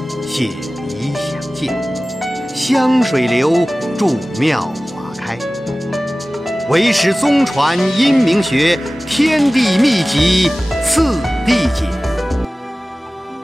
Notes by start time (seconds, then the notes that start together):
Already playing: C#3 E3 G#3 B3 D#4 G#4
0.10 shaker
0.23 shaker
0.36 shaker
0.51 shaker
0.63 shaker
0.76 shaker
0.90 shaker
1.02 shaker
1.15 D5, shaker
1.30 shaker
1.42 shaker
1.56 shaker
1.68 B2 D3 F#3 A3 B3 C#4 D4 G#4 B4 E5, shaker
1.77 A4
1.83 shaker
1.96 shaker
2.09 shaker
2.21 F#5, shaker
2.35 shaker
2.49 shaker
2.63 shaker
2.74 A5, shaker
3.01 E5, shaker
3.15 shaker
3.28 E5, shaker
3.42 shaker
3.54 E5, shaker
3.68 D5, shaker
3.81 F#3 A3 B3 D4 A4, shaker
3.95 shaker
4.08 shaker
4.22 shaker
4.35 shaker
4.48 shaker
4.61 shaker
4.75 shaker
4.88 shaker
5.15 shaker
5.27 shaker
5.40 C#5, shaker
5.54 shaker
5.66 F#2 C#3 F#3 A3 E4 G#4, shaker
5.81 shaker
5.93 D5, noise sweep, shaker
6.08 shaker
6.20 shaker
6.34 cross-stick, shaker
6.46 E5, shaker
6.60 shaker
6.73 cross-stick, shaker
6.86 D5, shaker
6.99 E5, shaker
7.25 F#5, cross-stick, shaker
7.40 cross-stick, shaker
7.53 shaker
7.67 shaker
7.78 D5, shaker
7.93 shaker
8.05 C#2 D#3 G#3 B3 C#4 G#4 B4 E5, shaker
8.12 E3
8.20 shaker
8.33 shaker
8.46 cross-stick, shaker
8.59 shaker
8.72 shaker
8.86 cross-stick, shaker
9.00 shaker
9.12 snare, shaker
9.19 snare
9.26 snare, shaker
9.32 snare
9.39 G#5, snare, shaker
9.46 snare
9.52 shaker
9.59 snare
9.65 C#5 F#5, snare, shaker
9.72 snare
9.79 snare, shaker
9.85 snare
9.92 E5, snare, shaker
9.99 snare
10.06 snare, shaker
10.12 snare
10.18 B1 F#3 A3 B3 D4 A4 D5, kick, crash, downlifter, low conga, shaker
10.32 high conga, shaker
10.44 D5, open hi-hat, high conga, shaker
10.59 A1, cross-stick, shaker
10.71 E5, kick, shaker
10.85 high conga, shaker
10.98 B1, cross-stick, open hi-hat, high conga, low conga, shaker
11.13 shaker
11.24 A1 F#5, kick, low conga, shaker
11.51 D5, cross-stick, open hi-hat, high conga, shaker
11.64 B1, kick, cross-stick, shaker
11.78 B1, kick, shaker
11.92 high conga, shaker
12.04 A1 D5, open hi-hat, high conga, low conga, shaker
12.18 B4, shaker
12.30 B1 F#3 B3 C#4 D4 A4, kick, low conga, shaker